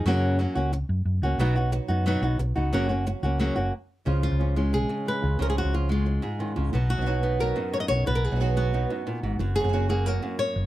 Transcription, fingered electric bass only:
X:1
M:4/4
L:1/16
Q:1/4=180
K:F#
V:1 name="Fingered electric bass" clef=bass
F,,6 C,,4 F,,2 F,,2 C,,2 | B,,,6 F,,4 B,,,2 B,,,2 C,,2 | F,,,6 C,,4 F,,,2 z4 | C,,3 C,,8 z3 C,,2 |
C,,3 C,,8 z3 C,,2 | B,,,3 B,,,8 z3 B,,,2 | B,,,3 B,,,8 z3 G,,,2 | F,,,3 F,,,8 z3 F,,,2 |]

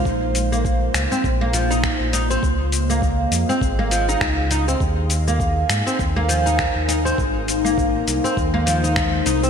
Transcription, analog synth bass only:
X:1
M:4/4
L:1/16
Q:"Swing 16ths" 1/4=101
K:Bbm
V:1 name="Analog synth bass" clef=bass
B,,,6 D,, z B,,,4- B,,, B,,,3 | D,,6 F,, z A,,,4 D,,4 | E,,6 A,, z E,,4- E,, E,,3 | A,,,6 C,, z E,,2 E,,4 C,,2 |]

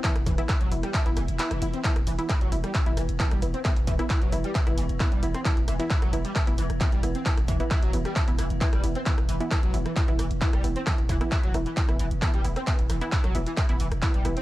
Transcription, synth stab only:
X:1
M:4/4
L:1/16
Q:1/4=133
K:Clyd
V:1 name="Synth stab"
[E,B,E] z2 [E,B,E] z2 [E,B,E] z2 [E,B,E] z2 [E,B,E] z [E,B,E] z | [E,B,E] z2 [E,B,E] z2 [E,B,E] z2 [E,B,E] z2 [E,B,E] z [E,B,E] z | [E,B,E] z2 [E,B,E] z2 [E,B,E] z2 [E,B,E] z2 [E,B,E] z [E,B,E] z | [E,B,E] z2 [E,B,E] z2 [E,B,E] z2 [E,B,E] z2 [E,B,E] z [E,B,E] z |
[E,B,E] z2 [E,B,E] z2 [E,B,E] z2 [E,B,E] z2 [E,B,E] z [E,B,E] z | [E,B,E] z2 [E,B,E] z2 [E,B,E] z2 [E,B,E] z2 [E,B,E] z [E,B,E] z | [E,B,E] z2 [E,B,E] z2 [E,B,E] z2 [E,B,E] z2 [E,B,E] z [E,B,E] z | [E,B,E] z2 [E,B,E] z2 [E,B,E] z2 [E,B,E] z2 [E,B,E] z [E,B,E] z |]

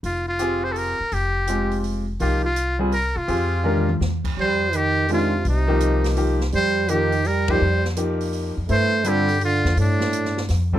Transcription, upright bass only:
X:1
M:3/4
L:1/8
Q:"Swing" 1/4=166
K:Fdor
V:1 name="Upright bass" clef=bass
F,,,4- F,,, z | F,,,6 | C,,4- C,, C, | F,,4 =E,,2 |
F,,6 | C,,6 | F,,6 | F,,4- F,, F,, |
G,,4- G,, F,, | G,,4 F,,2 |]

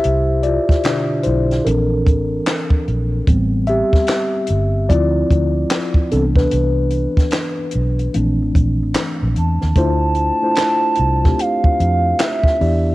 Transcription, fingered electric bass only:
X:1
M:4/4
L:1/16
Q:"Swing 16ths" 1/4=74
K:Ddor
V:1 name="Fingered electric bass" clef=bass
C,,3 z3 B,,,2 _B,,,2 A,,,2 z2 B,,,2 | A,,,3 z3 G,,,2 D,,2 D,,2 z2 C,,2 | C,,3 z3 B,,,2 _B,,, A,,, B,,, A,,, z B,,, E,, ^D,, | D,,3 z3 C,,2 z2 F,,2 z2 E,,2 |]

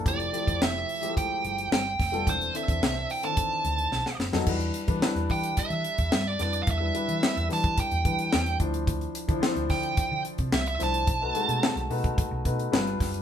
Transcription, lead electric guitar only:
X:1
M:4/4
L:1/16
Q:1/4=109
K:Ephr
V:1 name="Lead electric guitar"
d4 e4 g4 g4 | c2 e4 g a6- a z2 | z6 g2 e4 e d d3/2 f/2 | e6 a2 g6 z2 |
z6 g4 z2 e e a2- | a12- a2 z2 |]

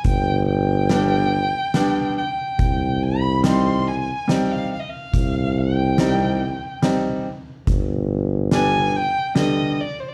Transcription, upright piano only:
X:1
M:3/4
L:1/8
Q:1/4=71
K:Cm
V:1 name="Upright piano"
z2 [G,=B,D] z [G,B,D] z | z2 [G,CE] z [G,CE] z | z2 [G,CE] z [G,CE] z | z2 [G,=B,D] z [D,G,B,] z |]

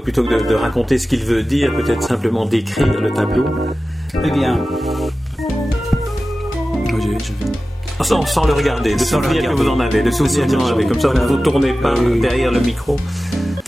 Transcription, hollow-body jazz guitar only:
X:1
M:4/4
L:1/8
Q:"Swing" 1/4=176
K:Bb
V:1 name="Hollow-body jazz guitar"
z8 | z8 | z8 | z8 |
[K:Bbmix] [A,CD] z6 [A,CD] | z3 [A,CD] z3 [A,CD] | z4 z [A,CD] z2 | z2 [A,CD] z2 [A,CD] z2 |
z2 [E,G,_DF] z4 z | z [A,CD] z4 [A,CD] z |]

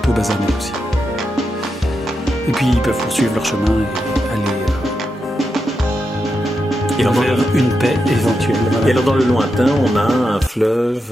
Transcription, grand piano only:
X:1
M:4/4
L:1/16
Q:"Swing" 1/4=114
K:Ab
V:1 name="Grand piano"
[A,B,=DFB]2 z [A,B,DFB]2 z [A,B,DFB]2 z [A,B,DFc]2 z [A,B,DFA]3 z | [G,B,DEB]2 z [G,B,DEB]2 z [G,B,DEB]2 z [G,B,DEF]2 z [G,B,DEB]3 z | [A,CEGc]2 z [A,CEGc]2 z [A,CEGc]2 z [A,CEGc]2 z [A,CEGc]3 z | [A,Ecg]16- |
[A,Ecg]16 |]
V:2 name="Grand piano" clef=bass
[F,,,F,,]16 | [E,,E,]16 | [A,,,A,,]16 | A,,,16- |
A,,,16 |]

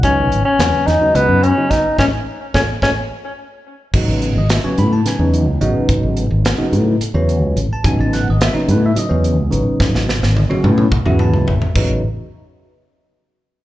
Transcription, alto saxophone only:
X:1
M:7/8
L:1/16
Q:1/4=108
K:Alyd
V:1 name="Alto saxophone"
C3 C3 D2 B,2 C2 D2 | C2 z2 C2 C2 z6 | z12 z2 | z12 z2 |
z12 z2 | z12 z2 | z12 z2 |]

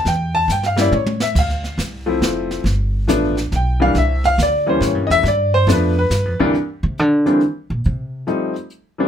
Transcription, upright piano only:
X:1
M:3/4
L:1/8
Q:"Swing" 1/4=139
K:Gdor
V:1 name="Upright piano"
g a (3g f d ^c e | f2 z4 | z4 g f | e f d c ^c [_e=e] |
d c =B B2 z | z6 | z6 |]
V:2 name="Upright piano"
z3 [G,B,_DE] z2 | z3 [F,A,CE]3 | z2 [F,A,=B,D] z2 [E,G,_B,D] | z3 [E,G,B,_D]3 |
z2 [F,A,=B,D] z2 [C,,E,G,_B,D] | z3 [E,G,B,CD] z2 | z2 [F,G,A,C_E] z2 [=E,G,B,CD] |]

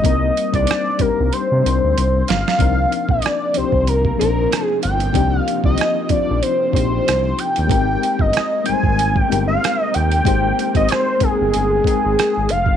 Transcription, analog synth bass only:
X:1
M:4/4
L:1/16
Q:"Swing 16ths" 1/4=94
K:Cm
V:1 name="Analog synth bass" clef=bass
C,,2 z C,, z2 C,, C,, z C, C,, D,, C,,2 G,,, z | C,,2 z B,,, z2 C,, C,,3 B,,,2 z2 G,,,2 | C,,2 z C,, z2 B,,, B,,, z2 B,,,2 C,,2 z E,, | A,,,2 z G,,, z2 A,,, A,,,3 G,,,2 z2 E,,2 |
A,,,2 z A,,, z2 G,,, G,,, G,,,2 A,,, A,,, z A,,, F,,, G,,, |]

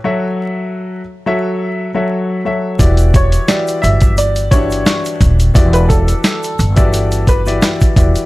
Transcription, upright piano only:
X:1
M:4/4
L:1/16
Q:"Swing 16ths" 1/4=87
K:Edor
V:1 name="Upright piano"
z16 | z2 c2 d2 e2 d2 c3 z3 | z B A8 B2 z4 |]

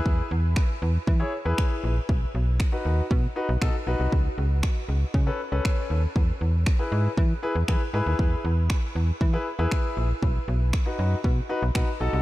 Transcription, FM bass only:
X:1
M:4/4
L:1/16
Q:1/4=118
K:E
V:1 name="FM bass" clef=bass
E,,2 E,,3 z E,,2 E,2 z E,, z2 ^A,,,2 | B,,,2 B,,,3 z D,,2 B,,2 z B,,, B,, z B,,, =C,, | C,,2 C,,3 z C,,2 C,2 z C,, z2 D,,2 | E,,2 E,,3 z G,,2 E,2 z E,, E, z G,, D,, |
E,,2 E,,3 z E,,2 E,2 z E,, z2 ^A,,,2 | B,,,2 B,,,3 z F,,2 B,,2 z B,,, B,, z B,,, =C,, |]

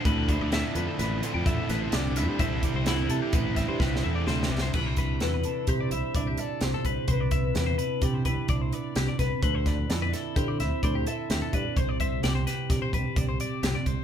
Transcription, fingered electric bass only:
X:1
M:5/4
L:1/16
Q:1/4=128
K:C
V:1 name="Fingered electric bass" clef=bass
D,,3 D,,2 z F,, z A,,,2 z F,,2 z A,,,2 C,,3 G,, | C,,2 z C,,3 C, z A,,,3 G,, C,,2 E,,2 D,,2 C,,2 | C,,4 E,,2 z2 C,2 C,, z C,,2 z2 C,, z C,, z | C,,4 E,,2 z2 C,2 C,, z C,,2 z2 C,, z C,, z |
D,,4 F,,2 z2 D,2 D,, z D,,2 z2 D,, z G,, z | C,,4 C,,2 z2 C,2 C,, z C,,2 z2 C,, z C,, z |]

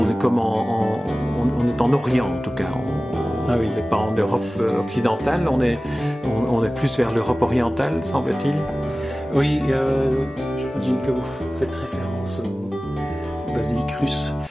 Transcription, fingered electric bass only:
X:1
M:4/4
L:1/16
Q:1/4=116
K:G
V:1 name="Fingered electric bass" clef=bass
G,,3 G,,3 G,, z D,,4- D,, D,, D, z | C,,3 C,,3 D,, z E,,4- E,, E,, F,, z | G,,3 G,,3 G,, z D,,4- D,, D,, D, z | C,,3 C,,3 C,, z E,,4- E,, E,, F,, z |
G,,3 D,,2 _E,,3 D,,4 D,,4 | C,,3 G,,2 C,,3 E,,4 F,,4 | G,,3 D,,2 E,,3 D,,4 D,,4 |]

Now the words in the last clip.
on est comme en, on, est en Orient en tout cas. On ah n'est pas en Europe occidentale. On est, on est plus vers l'Europe orientale, semble-t-il Oui, euh, j'imagine que vous faites référence au, basilic russe.